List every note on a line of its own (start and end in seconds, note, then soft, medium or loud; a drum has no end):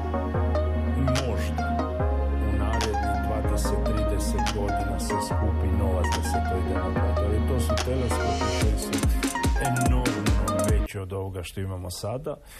0.00 0.32 D#2 medium
0.00 0.32 D#3 medium
0.00 0.32 F#3 medium
0.00 1.96 A#3 medium
0.00 0.11 C#4 medium
0.00 0.32 C#4 medium
0.00 0.11 F#4 medium
0.00 1.96 F#4 medium
0.00 0.11 A#4 medium
0.00 0.11 D#5 medium
0.00 0.11 A#5 medium
0.04 0.09 F#4 medium
0.13 0.19 A#3 medium
0.13 0.26 C#4 medium
0.13 0.26 F#4 medium
0.13 0.26 A#4 medium
0.13 0.26 D#5 medium
0.13 0.26 C#6 medium
0.25 0.29 A#3 medium
0.34 1.98 D#2 medium
0.34 1.98 D#3 medium
0.34 1.98 G#3 medium
0.34 0.40 A#3 medium
0.34 1.77 C4 medium
0.34 1.77 F#4 medium
0.34 1.77 A#4 medium
0.34 3.41 C5 medium
0.34 1.77 D#5 medium
0.34 1.77 G#5 medium
0.46 0.52 A#3 medium
0.55 0.60 D#4 medium
0.55 0.64 D#5 medium
0.66 0.71 F#4 medium
0.76 0.81 A#3 medium
0.87 0.91 A#3 medium
0.96 1.02 A#3 medium
1.08 1.14 A#3 medium
1.08 1.37 D#5 medium
1.17 1.22 D#4 medium
1.17 clap medium
1.28 1.33 F#4 medium
1.38 1.43 A#3 medium
1.49 1.53 A#3 medium
1.58 1.64 A#3 medium
1.58 1.72 F5 loud
1.70 1.76 A#3 medium
1.79 1.91 C4 medium
1.79 1.84 D#4 medium
1.79 1.91 F#4 medium
1.79 1.91 A#4 medium
1.79 2.04 D#5 medium
1.79 1.91 D#5 medium
1.79 1.91 C6 medium
1.90 1.95 F#4 medium
1.99 3.42 C#2 medium
1.99 5.27 C#3 medium
1.99 3.43 F3 medium
1.99 5.27 G#3 medium
1.99 2.05 C4 medium
1.99 3.42 C#4 medium
1.99 3.43 F4 medium
1.99 3.42 G#4 medium
1.99 3.42 C5 medium
1.99 3.42 F5 medium
1.99 3.42 G#5 medium
2.11 2.18 C4 medium
2.20 2.26 G#4 medium
2.32 2.36 G#4 medium
2.41 2.46 C4 medium
2.53 2.57 C4 medium
2.62 2.67 C4 medium
2.73 2.80 C4 medium
2.73 2.85 A#5 medium
2.82 2.88 G#4 medium
2.82 clap medium
2.94 2.98 G#4 medium
2.94 3.01 G#5 medium
3.03 3.08 C4 medium
3.03 3.10 F5 medium
3.14 3.19 C4 medium
3.14 3.20 F5 medium
3.23 3.29 C4 medium
3.35 3.42 C4 medium
3.44 5.08 A#1 medium
3.44 8.57 A#3 medium
3.44 3.56 C#4 medium
3.44 5.29 D#4 medium
3.44 3.50 D#4 medium
3.44 3.56 G#4 medium
3.44 5.29 C5 medium
3.44 3.56 C5 medium
3.44 3.56 D#5 medium
3.44 3.56 C#6 medium
3.56 3.60 D#4 medium
3.65 3.70 A#3 medium
3.65 5.07 C#4 medium
3.65 5.08 G#4 medium
3.65 5.07 C5 medium
3.65 5.07 D#5 medium
3.65 5.08 A#5 medium
3.76 3.81 A#3 medium
3.85 3.91 A#3 medium
3.85 3.95 D#5 medium
3.97 4.04 A#3 medium
3.97 4.09 D#5 medium
4.06 4.12 D#4 medium
4.18 4.22 D#4 medium
4.27 4.32 A#3 medium
4.38 4.43 A#3 medium
4.38 4.50 G#5 medium
4.47 4.53 A#3 medium
4.47 clap medium
4.59 4.66 A#3 medium
4.68 4.74 D#4 medium
4.68 4.76 F5 medium
4.80 4.84 D#4 medium
4.80 4.86 F5 medium
4.89 4.94 A#3 medium
5.00 5.05 A#3 medium
5.10 5.15 A#3 medium
5.10 5.22 C#4 medium
5.10 5.22 G#4 medium
5.10 5.22 C5 medium
5.10 5.22 D#5 medium
5.10 5.35 A#5 medium
5.10 5.22 C#6 medium
5.21 5.28 A#3 medium
5.30 6.94 D#2 medium
5.30 8.58 D#3 medium
5.30 6.94 F#3 medium
5.30 6.73 C#4 medium
5.30 6.94 C#4 medium
5.30 6.73 F#4 medium
5.30 5.36 F#4 medium
5.30 8.58 F#4 medium
5.30 6.73 A#4 medium
5.30 6.73 D#5 medium
5.30 6.73 A#5 medium
5.42 5.46 F#4 medium
5.51 5.57 A#3 medium
5.63 5.67 A#3 medium
5.72 5.77 A#3 medium
5.83 5.90 A#3 medium
5.93 5.98 F#4 medium
6.04 6.08 F#4 medium
6.04 6.16 A#5 medium
6.13 6.19 A#3 medium
6.13 clap medium
6.25 6.29 A#3 medium
6.25 6.32 G#5 medium
6.34 6.39 A#3 medium
6.34 6.41 F5 medium
6.45 6.52 A#3 medium
6.45 6.51 F5 medium
6.55 6.60 F#4 medium
6.66 6.70 F#4 medium
6.75 6.81 A#3 medium
6.75 6.88 C#4 medium
6.75 6.88 F#4 medium
6.75 6.88 A#4 medium
6.75 6.88 D#5 medium
6.75 6.87 C#6 medium
6.87 6.91 A#3 medium
6.96 8.60 D#2 medium
6.96 8.60 G#3 medium
6.96 7.01 A#3 medium
6.96 8.09 C4 medium
6.96 8.60 C4 medium
6.96 8.09 F#4 medium
6.96 8.09 A#4 medium
6.96 8.09 D#5 medium
6.96 8.09 G#5 medium
7.08 7.14 A#3 medium
7.17 7.22 F#4 medium
7.17 7.26 D#5 medium
7.28 7.33 F#4 medium
7.37 7.43 A#3 medium
7.49 7.53 A#3 medium
7.58 7.64 A#3 medium
7.69 7.76 A#3 medium
7.69 7.99 D#5 medium
7.79 7.84 F#4 medium
7.79 clap medium
7.79 reverse cymbal medium
7.90 7.95 F#4 medium
8.00 8.08 A#3 medium
8.11 8.39 C4 loud
8.11 8.15 D#4 medium
8.11 8.39 F#4 medium
8.11 8.39 A#4 medium
8.11 8.39 D#5 medium
8.11 8.39 C6 loud
8.20 8.23 F#4 medium
8.20 8.33 F5 medium
8.31 8.38 G#4 medium
8.41 8.59 C4 medium
8.41 8.59 F#4 medium
8.41 8.46 F#4 medium
8.41 8.59 A#4 medium
8.41 8.59 D#5 medium
8.41 8.62 D#5 medium
8.41 8.59 A#5 loud
8.52 8.57 F#4 medium
8.61 10.05 C#2 medium
8.61 10.05 F3 medium
8.61 10.04 G#3 medium
8.61 10.86 G#3 medium
8.61 8.67 C4 medium
8.61 10.04 C#4 medium
8.61 10.86 C#4 medium
8.61 10.05 F4 medium
8.61 10.04 C#5 medium
8.61 kick medium
8.61 snare soft
8.61 closed hi-hat medium
8.61 riser medium
8.73 8.80 C4 medium
8.82 8.88 G#4 medium
8.82 closed hi-hat medium
8.94 8.98 G#4 medium
8.94 snare soft
8.94 closed hi-hat soft
8.98 closed hi-hat medium
9.03 9.08 C4 medium
9.03 kick loud
9.03 closed hi-hat medium
9.14 9.19 C4 medium
9.23 9.29 C4 medium
9.23 snare medium
9.23 closed hi-hat medium
9.27 closed hi-hat medium
9.30 closed hi-hat medium
9.35 9.41 C4 medium
9.35 9.47 A#5 medium
9.44 9.50 G#4 medium
9.44 kick loud
9.44 snare medium
9.44 closed hi-hat medium
9.55 9.60 G#4 medium
9.55 9.63 G#5 medium
9.65 9.70 C4 medium
9.65 9.72 F5 medium
9.65 closed hi-hat medium
9.76 9.81 C4 medium
9.76 9.82 F5 medium
9.76 closed hi-hat soft
9.81 closed hi-hat medium
9.85 9.91 C4 medium
9.85 kick loud
9.85 closed hi-hat medium
9.97 10.04 C4 medium
10.06 10.61 A#1 loud
10.06 10.19 G#3 medium
10.06 10.86 A#3 medium
10.06 10.19 C#4 medium
10.06 10.12 D#4 medium
10.06 10.19 D#4 medium
10.06 10.86 D#4 medium
10.06 10.19 A#4 medium
10.06 10.86 C5 medium
10.06 10.19 D#5 medium
10.06 snare medium
10.06 closed hi-hat medium
10.18 10.22 D#4 medium
10.27 10.86 G#3 medium
10.27 10.32 A#3 medium
10.27 10.86 C#4 medium
10.27 10.86 D#4 medium
10.27 10.86 A#4 medium
10.27 10.86 C5 medium
10.27 kick loud
10.27 snare medium
10.27 closed hi-hat medium
10.38 10.43 A#3 medium
10.48 10.53 A#3 medium
10.48 10.57 D#5 medium
10.48 closed hi-hat medium
10.59 10.86 C2 medium
10.59 10.66 A#3 medium
10.59 10.71 D#5 medium
10.59 closed hi-hat soft
10.64 closed hi-hat medium
10.68 10.74 D#4 medium
10.68 kick loud
10.68 closed hi-hat medium
10.80 10.84 D#4 medium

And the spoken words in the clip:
Možda u narednih 20-30 godina se skupi novac da se to ide napraviti. Ali to su teleskopi koji su enormno veći od ovoga što imamo sada